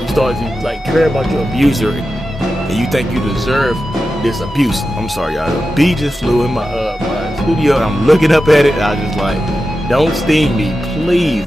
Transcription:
0.08 0.27 C#1 medium
0.08 0.27 C#2 medium
0.08 0.27 G#2 medium
0.08 0.44 G#5 medium
0.08 kick loud
0.08 open hi-hat medium
0.27 0.63 C#1 medium
0.27 0.59 C#2 medium
0.27 0.59 G#2 medium
0.46 1.58 F#5 loud
0.86 1.21 C#1 medium
0.86 1.17 C#2 medium
0.86 1.17 G#2 medium
0.86 snare loud
0.86 open hi-hat medium
1.24 1.42 B1 medium
1.24 1.42 B2 medium
1.24 1.43 F#3 loud
1.24 kick loud
1.43 1.61 C#1 medium
1.43 1.63 C#2 medium
1.43 1.63 G#2 medium
1.62 1.98 E1 medium
1.62 2.00 E2 medium
1.62 2.01 B2 medium
1.62 2.01 E3 medium
1.62 2.81 E5 medium
1.62 kick loud
1.62 open hi-hat medium
2.00 2.18 C#1 medium
2.00 2.20 C#2 medium
2.00 2.20 G#2 loud
2.20 2.38 C#1 medium
2.20 2.39 C#2 medium
2.20 2.39 G#2 medium
2.38 3.31 F#1 medium
2.38 3.34 F#2 medium
2.38 3.35 C#3 medium
2.38 3.35 F#3 loud
2.38 snare loud
2.38 open hi-hat medium
2.79 2.89 F#5 medium
2.99 snare soft
3.16 3.52 C#6 loud
3.16 kick loud
3.16 open hi-hat medium
3.35 3.71 E1 loud
3.35 3.73 E2 medium
3.35 3.73 B2 medium
3.35 3.73 E3 medium
3.35 kick loud
3.54 4.73 B5 loud
3.73 3.91 C#1 medium
3.73 3.93 C#2 medium
3.73 3.93 G#2 medium
3.92 4.11 C#1 medium
3.92 4.10 C#2 medium
3.92 4.11 G#2 loud
3.92 snare loud
3.92 open hi-hat medium
4.11 4.48 C#1 medium
4.11 4.43 C#2 medium
4.11 4.43 G#2 medium
4.69 5.05 C#1 medium
4.69 5.00 C#2 medium
4.69 5.00 G#2 medium
4.69 5.81 G#5 loud
4.69 kick medium
4.69 open hi-hat medium
5.45 5.64 E1 medium
5.45 5.64 E2 medium
5.45 5.64 B2 loud
5.45 snare loud
5.45 open hi-hat medium
5.65 6.01 C#1 medium
5.65 5.96 C#2 medium
5.65 5.96 G#2 medium
5.85 6.24 E5 medium
6.22 6.41 C#1 medium
6.22 6.40 C#2 medium
6.22 6.41 G#2 medium
6.22 6.62 G#5 medium
6.22 kick loud
6.22 open hi-hat medium
6.42 6.78 C#1 medium
6.42 6.73 C#2 medium
6.42 6.73 G#2 medium
6.63 7.39 F#5 loud
6.99 7.35 C#1 medium
6.99 7.30 C#2 medium
6.99 7.30 G#2 medium
6.99 snare loud
6.99 open hi-hat soft
7.38 7.55 B1 medium
7.38 7.56 B2 medium
7.38 7.56 F#3 loud
7.38 7.78 G#5 medium
7.38 kick loud
7.56 7.74 C#1 medium
7.56 7.76 C#2 medium
7.56 7.76 G#2 medium
7.76 8.12 E1 medium
7.76 8.13 E2 loud
7.76 8.14 B2 medium
7.76 8.14 E3 medium
7.76 8.15 C#6 loud
7.76 kick loud
7.76 open hi-hat medium
7.97 snare soft
8.15 8.32 C#1 medium
8.15 8.32 C#2 medium
8.15 8.32 G#2 loud
8.15 8.93 B5 medium
8.33 8.51 C#1 medium
8.33 8.52 C#2 medium
8.33 8.52 G#2 medium
8.52 9.44 F#1 medium
8.52 9.46 F#2 medium
8.52 9.47 C#3 medium
8.52 9.47 F#3 loud
8.52 snare loud
8.52 open hi-hat medium
8.92 9.30 F#5 medium
9.29 10.07 G#5 medium
9.29 kick loud
9.29 open hi-hat medium
9.46 9.83 E1 medium
9.46 9.84 E2 medium
9.46 9.84 B2 medium
9.46 9.85 E3 medium
9.46 kick loud
9.86 10.03 C#1 medium
9.86 10.04 C#2 medium
9.86 10.05 G#2 medium
10.05 10.22 C#1 medium
10.05 10.23 C#2 medium
10.05 10.23 G#2 loud
10.05 10.41 E5 medium
10.05 snare loud
10.05 open hi-hat medium
10.24 10.41 C#1 medium
10.24 10.43 C#2 medium
10.24 10.43 G#2 medium
10.43 10.78 B1 medium
10.43 10.99 B2 loud
10.43 10.99 F#3 loud
10.43 10.99 B3 loud
10.43 10.79 C#5 medium
10.43 kick loud
10.81 11.45 C#5 medium
11.00 11.45 C#2 medium
11.00 11.45 G#2 medium
11.00 11.45 C#3 medium

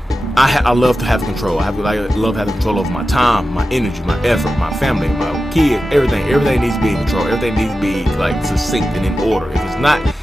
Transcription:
0.10 1.58 G2 medium
0.10 0.59 B3 soft
0.10 kick medium
0.10 snare medium
0.10 low agogo soft
0.23 high conga medium
0.35 0.84 D4 soft
0.35 snare soft
0.48 snare medium
0.48 low agogo medium
0.59 1.36 B3 medium
0.59 kick medium
0.73 high conga medium
0.83 2.83 D3 medium
0.83 1.35 D4 medium
0.83 snare medium
0.83 low conga medium
0.83 low agogo medium
0.98 high conga medium
1.10 1.59 F#4 medium
1.10 kick medium
1.10 high conga medium
1.22 snare medium
1.22 low agogo medium
1.36 1.48 B3 medium
1.36 low conga medium
1.48 1.84 D4 soft
1.59 2.07 G2 medium
1.59 3.10 G4 soft
1.59 kick medium
1.59 snare medium
1.59 low agogo medium
1.85 2.35 D4 medium
1.85 low conga medium
2.08 3.58 G2 medium
2.08 2.59 B3 medium
2.08 kick medium
2.08 snare medium
2.08 low agogo soft
2.22 high conga medium
2.35 muted steel-string acoustic guitar stroke soft
2.47 snare medium
2.47 low agogo medium
2.59 4.06 B3 medium
2.59 kick medium
2.72 high conga medium
2.85 3.32 D4 medium
2.85 low conga medium
2.85 low agogo medium
2.97 high conga medium
3.09 3.59 F#4 medium
3.09 kick medium
3.09 high conga medium
3.21 snare medium
3.21 low agogo medium
3.34 3.82 D4 medium
3.34 low conga medium
3.58 4.06 G2 medium
3.58 4.07 G4 medium
3.58 kick medium
3.58 snare medium
3.58 low agogo medium
3.84 4.05 D4 medium
3.84 low conga medium
4.08 4.31 G1 medium
4.08 5.58 G2 medium
4.08 4.31 B3 medium
4.08 5.09 D4 medium
4.08 4.16 G4 medium
4.08 kick medium
4.08 snare medium
4.08 low conga medium
4.08 low agogo medium
4.22 4.29 B4 medium
4.34 4.57 D2 medium
4.34 6.34 B3 soft
4.34 4.80 D4 medium
4.34 high conga medium
4.45 4.53 G5 medium
4.45 snare medium
4.45 low agogo medium
4.58 kick medium
4.71 4.78 G5 medium
4.71 high conga medium
4.83 5.06 D2 medium
4.83 6.82 D3 medium
4.83 5.54 D4 medium
4.83 4.90 G5 medium
4.83 snare medium
4.83 low conga medium
4.83 low agogo medium
4.96 5.03 D5 medium
4.96 snare soft
5.08 5.84 D4 medium
5.08 kick medium
5.08 high conga medium
5.20 5.28 B4 medium
5.20 snare medium
5.20 low agogo medium
5.33 5.41 G5 medium
5.33 high conga medium
5.58 6.05 G2 medium
5.58 6.12 E4 medium
5.58 5.65 G5 medium
5.58 kick medium
5.58 snare medium
5.58 low agogo medium
5.72 5.78 G5 medium
5.82 6.09 D4 medium
5.82 low conga medium
5.96 6.03 B4 medium
6.07 6.30 G1 medium
6.07 8.04 G2 medium
6.07 6.59 D4 medium
6.07 6.16 G4 medium
6.07 muted steel-string acoustic guitar stroke medium
6.07 kick medium
6.07 snare medium
6.07 low conga medium
6.07 low agogo medium
6.21 6.27 B4 medium
6.32 6.55 D2 loud
6.32 8.05 B3 soft
6.32 6.40 G5 medium
6.32 high conga medium
6.44 6.52 G5 medium
6.44 snare medium
6.44 low agogo medium
6.57 7.05 E4 medium
6.57 6.64 G5 medium
6.57 kick medium
6.70 6.77 G5 medium
6.70 high conga medium
6.81 7.05 D2 medium
6.81 8.04 D3 medium
6.81 6.89 G5 medium
6.81 low conga medium
6.81 low agogo medium
6.95 7.02 D5 medium
7.07 8.30 D4 medium
7.07 7.55 D4 medium
7.07 kick medium
7.07 high conga medium
7.19 7.27 B4 medium
7.19 snare medium
7.19 low agogo medium
7.32 7.39 G5 medium
7.32 high conga medium
7.56 7.82 B2 medium
7.56 7.66 D4 medium
7.56 7.64 G5 medium
7.56 kick medium
7.56 snare medium
7.56 low agogo medium
7.64 7.75 C4 medium
7.69 7.95 D4 medium
7.69 7.76 G5 medium
7.82 8.07 C3 medium
7.82 low conga medium
7.94 8.01 B4 medium
8.06 8.30 D2 medium
8.06 9.54 D3 medium
8.06 8.36 B3 medium
8.06 9.03 F#4 medium
8.06 8.13 F#4 medium
8.06 kick medium
8.06 snare medium
8.06 low conga soft
8.06 low agogo medium
8.19 8.26 B4 medium
8.30 8.54 A1 medium
8.30 8.38 F#5 medium
8.30 muted steel-string acoustic guitar stroke medium
8.30 high conga medium
8.34 8.82 D4 medium
8.44 8.51 F#5 medium
8.44 snare medium
8.44 low agogo medium
8.56 8.63 F#5 medium
8.56 kick medium
8.68 8.76 F#5 medium
8.68 high conga medium
8.80 9.04 A1 medium
8.80 10.02 A3 medium
8.80 9.26 D4 medium
8.80 8.89 F#5 medium
8.80 snare medium
8.80 low conga medium
8.80 low agogo medium
8.94 9.01 D5 medium
9.04 10.02 F#4 medium
9.04 kick medium
9.04 high conga soft
9.17 9.26 B4 medium
9.17 snare medium
9.17 low agogo medium
9.32 9.38 F#5 medium
9.55 9.80 E3 medium
9.55 10.03 E4 medium
9.55 9.63 F#5 medium
9.55 kick medium
9.55 snare medium
9.55 low agogo medium
9.68 9.75 F#5 medium
9.80 10.06 D3 medium
9.80 low conga medium
9.93 10.00 B4 medium
10.03 10.12 C2 medium
10.03 10.12 C3 medium
10.03 10.12 G3 medium
10.03 10.12 D4 medium
10.03 10.12 G4 medium
10.03 kick medium
10.03 snare medium
10.03 low conga medium
10.03 low agogo medium

